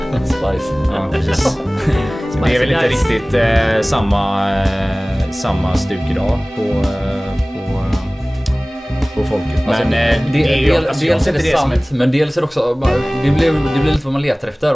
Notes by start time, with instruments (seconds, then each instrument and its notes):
Already playing: grand piano C3 C4 D#4 G4 D5, tonewheel organ D#3 G3 C4 D#4
0.03 open hi-hat
0.16 fingered electric bass B1
0.30 tenor saxophone B4, kick, snare, closed hi-hat, tambourine
0.44 fingered electric bass C2
0.58 tenor saxophone C5, open hi-hat
0.71 fingered electric bass D2
0.85 kick, closed hi-hat
1.12 fingered electric bass D#2, tenor saxophone G4, open hi-hat
1.28 tenor saxophone B4
1.38 fingered electric bass C3, tenor saxophone A4, kick, snare, closed hi-hat, tambourine
1.56 tenor saxophone G4
1.65 fingered electric bass G2, tenor saxophone A4, open hi-hat
1.79 fingered electric bass F#1, tenor saxophone G4
1.92 fingered electric bass G1, grand piano G3 D4 G4 A4 B4, tonewheel organ B3 F#5, tenor saxophone F#4, kick, closed hi-hat
2.09 tenor saxophone E4
2.20 tenor saxophone D4, open hi-hat
2.34 fingered electric bass D2
2.47 kick, snare, closed hi-hat, tambourine
2.61 fingered electric bass B1
2.75 tenor saxophone G4, open hi-hat
2.88 fingered electric bass G1, tenor saxophone B4
3.02 fingered electric bass A1, tenor saxophone A4, kick, high tom
3.16 tenor saxophone G4, high tom
3.28 fingered electric bass G1
3.33 tenor saxophone G4
3.44 fingered electric bass B1, mid tom
3.56 fingered electric bass D2, tenor saxophone F#4, kick, mid tom, tambourine
3.71 tenor saxophone G4, mid tom
3.83 fingered electric bass F1, floor tom
3.98 fingered electric bass F#1, floor tom
4.10 fingered electric bass G1, string section B3 G4 E5, kick, crash
4.38 open hi-hat
4.53 fingered electric bass F#1
4.65 kick, snare, closed hi-hat, tambourine
4.80 fingered electric bass A1
4.93 open hi-hat
5.08 fingered electric bass B1
5.20 kick, closed hi-hat
5.47 fingered electric bass D2, open hi-hat
5.74 fingered electric bass G2, kick, snare, closed hi-hat, tambourine
6.01 fingered electric bass D2, open hi-hat
6.17 fingered electric bass F#1
6.29 fingered electric bass G1, kick, closed hi-hat
6.56 open hi-hat
6.72 fingered electric bass D2
6.84 kick, snare, closed hi-hat, tambourine
6.99 fingered electric bass B1
7.11 open hi-hat
7.27 fingered electric bass G1
7.39 kick, closed hi-hat
7.66 fingered electric bass A1, open hi-hat
7.93 fingered electric bass G1, kick, snare, closed hi-hat, tambourine
8.20 fingered electric bass B1, open hi-hat
8.48 fingered electric bass C2, string section C4 G4 D#5, kick, closed hi-hat
8.75 open hi-hat
8.90 fingered electric bass B1
9.02 kick, snare, closed hi-hat, tambourine
9.17 fingered electric bass C2
9.29 open hi-hat
9.45 fingered electric bass D2
9.57 kick, closed hi-hat
9.84 fingered electric bass D#2, open hi-hat
10.11 fingered electric bass C3, kick, snare, closed hi-hat, tambourine
10.39 fingered electric bass D#2, open hi-hat
10.54 fingered electric bass B1
10.66 fingered electric bass C2, kick, closed hi-hat
10.94 open hi-hat
11.09 fingered electric bass G2
11.21 kick, snare, closed hi-hat, tambourine
11.37 fingered electric bass D#2
11.49 open hi-hat
11.63 fingered electric bass C2
11.75 kick, crash
12.84 fingered electric bass G1, string section G3 G5, tonewheel organ G3 B3 D4, tenor saxophone G4, kick, crash
13.12 open hi-hat
13.27 fingered electric bass F#1
13.39 horn section G3 F#4 B4, tenor saxophone G4, kick, snare, closed hi-hat, tambourine
13.54 fingered electric bass A1
13.66 horn section G3 F#4 B4, open hi-hat
13.80 fingered electric bass B1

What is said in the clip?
Spice. Ja, precis. Spicy det är väl inte guys. riktigt eh, samma, eh, samma stuk idag på, eh, på, eh, på folket. Men Alltså, eh, det, det, är ju... del, Alltså, dels är ser det som sant, men dels är det också... Det blir, det blir lite vad man letar efter.